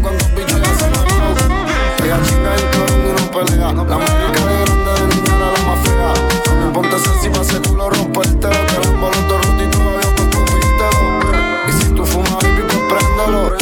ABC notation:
X:1
M:4/4
L:1/16
Q:"Swing 16ths" 1/4=107
K:Cmix
V:1 name="Tenor saxophone"
z4 G _E C G E C G E C2 C2- | C8- C2 z2 _E2 B G- | G4- G G4 B6- B | G4 z8 _E2 B G- |
G4- G G4 c6- c | F4 z4 G A c4 A2 |]
V:2 name="Reed electric piano"
z3 [C,B,DE]3 z2 [C,B,DE]4 z2 [C,B,DE]2- | [C,B,DE] z2 [C,B,DG]3 z2 [C,B,DE]4 z2 [C,B,DE]2- | [C,B,DE] z2 [C,B,DE]3 z2 [C,B,DG]4 z2 [C,B,DE]2- | [C,B,DE] z2 [C,B,DG]3 z2 [C,B,DE]4 z2 [C,B,DG]2 |
z3 [F,,A,_EG]3 z2 [F,,A,EF]4 z2 [F,,A,EG]2- | [F,,A,_EG] z2 [F,,A,EG]3 z2 [F,,A,EG]4 z2 [F,,A,EG]2 |]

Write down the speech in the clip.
cuando el bicho ya se ha mamado. Ella chinga en cabrón y no pelea. La más rica de grande de niña era la más fea. Mami, ponte sexy pa' ese culo rompértelo. Te la los dos rotos y todavía pa' escupírtelo. Y si tú fumas, baby, pues préndelo.